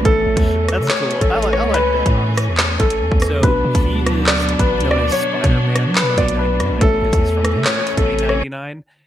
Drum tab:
HH |x--x--x-x-xx-x--|x--x--x-x-xx--x-|x--x--x-x-xx-x--|x--x--x-x-xx--x-|
CP |--------x-------|--------x-------|--------x-------|--------x-------|
SD |------r-o-----r-|------r-o-----r-|------r-o-----r-|------r-o-----r-|
BD |o--o-------o----|---o------o--o--|o--o-------o----|---o------o-----|

HH |x--x--x-x-xx-x--|
CP |--------x-------|
SD |------r-o-----r-|
BD |o--o-------o----|